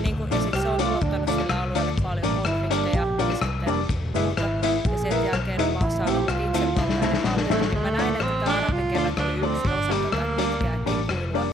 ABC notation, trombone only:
X:1
M:4/4
L:1/8
Q:"Swing" 1/4=125
K:Dm
V:1 name="Trombone"
z2 G F D F z2 | z2 E D G F z2 | z2 E E ^G B z _E | E G F2 E2 D2 |
z8 | z8 |]